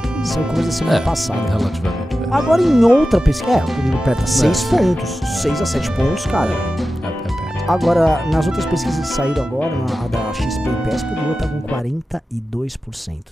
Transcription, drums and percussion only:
0.04 kick, closed hi-hat
0.55 snare, closed hi-hat
1.07 kick, closed hi-hat
1.59 snare, closed hi-hat
1.85 kick, snare
2.11 kick, closed hi-hat
2.63 snare, closed hi-hat
3.15 kick, closed hi-hat
3.66 snare, closed hi-hat
3.92 kick
4.18 kick, closed hi-hat
4.70 snare, closed hi-hat
5.22 kick, closed hi-hat
5.74 snare, closed hi-hat
6.00 kick
6.26 kick, closed hi-hat
6.77 snare, closed hi-hat
7.29 kick, closed hi-hat
7.81 snare, closed hi-hat
8.07 kick
8.32 kick, closed hi-hat
8.84 snare, closed hi-hat
9.36 kick, closed hi-hat
9.88 snare, closed hi-hat
10.14 kick, snare
10.39 kick, closed hi-hat
10.91 snare, closed hi-hat
11.43 kick, closed hi-hat

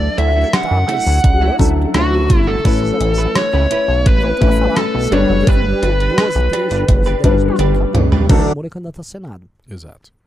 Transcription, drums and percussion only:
0.18 closed hi-hat
0.53 cross-stick, closed hi-hat
0.89 closed hi-hat
1.24 kick, closed hi-hat
1.59 kick, closed hi-hat
1.94 cross-stick, closed hi-hat
2.30 kick, closed hi-hat
2.65 kick, closed hi-hat
3.01 closed hi-hat
3.35 cross-stick, closed hi-hat
3.71 closed hi-hat
4.06 kick, closed hi-hat
4.42 kick, closed hi-hat
4.76 cross-stick, closed hi-hat
5.12 closed hi-hat
5.47 kick, closed hi-hat
5.83 closed hi-hat
6.00 closed hi-hat
6.18 cross-stick, closed hi-hat
6.53 closed hi-hat
6.71 closed hi-hat
6.88 kick, closed hi-hat
7.24 kick, closed hi-hat
7.59 closed hi-hat, high tom
7.95 closed hi-hat, mid tom
8.12 floor tom
8.29 kick, closed hi-hat, crash

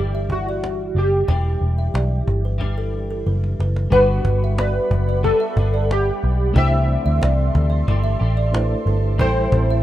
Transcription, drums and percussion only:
0.30 cajon bass
0.64 cajon slap
0.96 cajon slap
1.28 cajon bass
1.62 cajon slap
1.95 cajon slap
2.28 cajon bass
2.44 cajon slap
2.61 cajon bass, cajon slap
2.94 cajon slap
3.26 cajon slap
3.44 cajon slap
3.60 cajon slap
3.76 cajon slap
3.92 cajon bass
4.25 cajon bass
4.58 cajon slap
4.91 cajon bass
5.24 cajon bass, cajon slap
5.57 cajon bass
5.91 cajon slap
6.23 cajon slap
6.56 cajon bass
6.89 cajon slap
7.23 cajon slap
7.55 cajon bass
7.88 cajon bass, cajon slap
8.22 cajon slap
8.54 cajon slap
8.86 cajon slap
9.19 cajon bass
9.52 cajon bass

